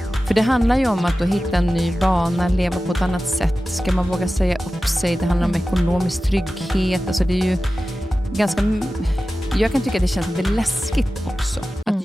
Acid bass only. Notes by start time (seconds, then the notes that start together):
0.04 E1
0.14 E3
0.28 E2
0.38 B2
0.51 D2
0.61 E2
0.74 G2
0.85 E2
0.98 E3
1.08 E3
1.21 E2
1.31 B2
1.45 D2
1.55 E3
1.68 G2
1.78 E2
1.92 E1
2.02 E3
2.15 E2
2.25 B2
2.39 D2
2.49 E2
2.62 G2
2.72 E2
2.85 E3
2.96 E3
3.09 E2
3.19 B2
3.32 D2
3.42 E3
3.56 G2
3.66 E2
3.79 E1
3.89 E3
4.03 E2
4.13 B2
4.26 D2
4.36 E2
4.49 G2
4.60 E2
4.73 E3
4.83 E3
4.96 E2
5.07 B2
5.20 D2
5.30 E3
5.43 G2
5.53 E2
5.67 E1
5.77 E3
5.90 E2
6.00 B2
6.14 D2
6.24 E2
6.37 G2
6.47 E2
6.61 E3
6.71 E3
6.84 E2
6.94 B2
7.07 D2
7.17 E3
7.31 G2
7.41 E2
7.54 E1
7.65 E3
7.78 E2
7.88 B2
8.01 D2
8.11 E2
8.25 G2
8.35 E2
8.48 E3
8.58 E3
8.71 E2
8.82 B2
8.95 D2
9.05 E3
9.18 G2
9.29 E2
9.42 E1
9.52 E3
9.65 E2
9.75 B2
9.89 D2
9.99 E2
10.12 G2
10.22 E2
10.35 E3
10.46 E3
10.59 E2
10.69 B2
10.82 D2
10.92 E3
11.06 G2
11.16 E2
11.29 E1
11.39 E3
11.52 E2
11.63 B2
11.76 D2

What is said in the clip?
För det handlar ju om att hitta en ny bana, leva på ett annat sätt. Ska man våga säga upp sig? Det handlar om mm. ekonomisk trygghet. Alltså det är ju ganska jag kan tycka att det känns lite läskigt också, att mm.